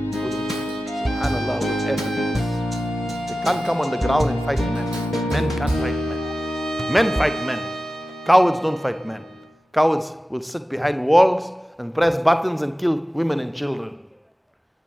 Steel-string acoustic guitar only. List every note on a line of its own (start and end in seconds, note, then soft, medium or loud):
0.00 0.12 G#2 medium
0.00 0.12 D#3 medium
0.00 0.12 G#3 loud
0.00 0.12 C4 medium
0.00 0.13 D#4 medium
0.00 0.13 G#4 medium
0.13 1.05 G#3 medium
0.13 1.05 C4 medium
0.13 1.05 D#4 medium
0.13 1.04 G#4 medium
1.05 1.60 G#3 medium
1.05 1.60 C4 soft
1.05 1.60 D#4 medium
1.05 1.61 G#4 medium
1.60 2.16 G#2 medium
1.60 2.16 D#3 medium
1.60 2.16 G#3 medium
1.60 2.16 C4 medium
1.60 2.16 D#4 medium
1.60 2.16 G#4 loud
2.17 2.36 G#2 medium
2.17 2.35 D#3 medium
2.17 2.35 G#3 medium
2.17 2.35 C4 medium
2.17 2.35 D#4 medium
2.17 2.35 G#4 medium
2.35 3.09 A#2 medium
2.35 3.07 F3 medium
2.35 3.09 A#3 medium
2.35 3.09 D4 medium
2.35 3.10 A#4 medium
3.08 4.01 F3 medium
3.08 4.03 A#3 medium
3.08 4.01 D4 medium
3.08 4.01 A#4 medium
4.02 4.57 A#3 medium
4.02 4.57 D4 medium
4.02 4.57 A#4 medium
4.58 5.13 A#2 medium
4.58 5.13 F3 medium
4.58 5.13 A#3 medium
4.58 5.12 D4 loud
4.58 5.12 A#4 medium
5.13 5.69 A#2 medium
5.13 5.64 F3 medium
5.13 5.68 A#3 medium
5.13 5.68 D4 medium
5.13 5.68 A#4 medium
5.65 9.41 D#3 medium
5.70 9.47 A#3 medium
5.74 9.51 D#4 medium
5.79 9.55 G4 medium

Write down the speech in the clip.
with, subhanAllah, with airplanes. They can't come on the ground and fight men. Men can't fight men. Men fight men. Cowards don't fight men. Cowards will sit behind walls and press buttons and kill women and children.